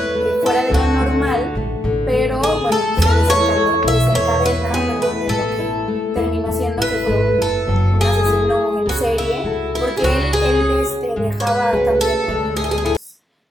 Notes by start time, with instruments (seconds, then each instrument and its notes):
Already playing: upright bass E2, nylon-string guitar E4, twelve-string acoustic guitar B4
0.15 nylon-string guitar A3
0.43 nylon-string guitar E4, twelve-string acoustic guitar A4
0.70 upright bass D2, nylon-string guitar D3
0.74 twelve-string acoustic guitar F#4
1.00 nylon-string guitar A3
1.28 nylon-string guitar D3
1.55 upright bass A1, nylon-string guitar A3
1.84 upright bass A1, nylon-string guitar D3
2.12 nylon-string guitar A3
2.41 nylon-string guitar D3, twelve-string acoustic guitar G#4
2.70 nylon-string guitar A3, twelve-string acoustic guitar A4
2.97 upright bass E2, nylon-string guitar E3
3.02 twelve-string acoustic guitar B4
3.27 nylon-string guitar E4, twelve-string acoustic guitar C#5
3.56 nylon-string guitar A4
3.84 upright bass B1, nylon-string guitar E4
3.88 twelve-string acoustic guitar E5
4.12 upright bass E2, nylon-string guitar E3, twelve-string acoustic guitar C#5
4.41 nylon-string guitar E4
4.46 twelve-string acoustic guitar B4
4.69 nylon-string guitar B3
4.74 twelve-string acoustic guitar G#4
4.99 nylon-string guitar E4, twelve-string acoustic guitar B4
5.27 upright bass A1, nylon-string guitar A3, twelve-string acoustic guitar A4
5.59 nylon-string guitar E4
5.88 nylon-string guitar A3
6.16 upright bass E2, nylon-string guitar E4
6.46 upright bass E2, nylon-string guitar A3
6.77 upright bass A1, nylon-string guitar E4
6.82 twelve-string acoustic guitar B4
7.06 upright bass G#1, nylon-string guitar A3
7.38 upright bass F#1, nylon-string guitar E4, twelve-string acoustic guitar A4
7.67 upright bass F#1, nylon-string guitar F#3
8.01 twelve-string acoustic guitar G#4
8.26 nylon-string guitar A3 E4 F#4
8.86 upright bass C#2, nylon-string guitar C#3, twelve-string acoustic guitar F#4
9.18 twelve-string acoustic guitar E4
9.44 upright bass C#2, nylon-string guitar E4 F#4 A4
9.75 twelve-string acoustic guitar E4
9.97 twelve-string acoustic guitar G#4
10.02 upright bass C#2, nylon-string guitar C#3, twelve-string acoustic guitar F#4
10.33 twelve-string acoustic guitar G#4
10.60 nylon-string guitar C#4 F#4 G#4
11.16 upright bass G#1, nylon-string guitar G#3
11.40 twelve-string acoustic guitar C#5
11.47 twelve-string acoustic guitar B4
11.72 upright bass C#2, nylon-string guitar C#4 F#4 G#4
12.01 twelve-string acoustic guitar A4
12.28 upright bass D2, nylon-string guitar D3
12.57 twelve-string acoustic guitar G#4
12.64 twelve-string acoustic guitar G#4
12.71 twelve-string acoustic guitar G#4
12.78 twelve-string acoustic guitar G#4
12.84 nylon-string guitar D4 E4 A4, twelve-string acoustic guitar G#4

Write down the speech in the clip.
eh, fuera de lo normal, pero bueno, se desencadena, desencadena perdón, en lo que terminó siendo que fue un, un asesino en serie porque él, él este, dejaba también alguno de los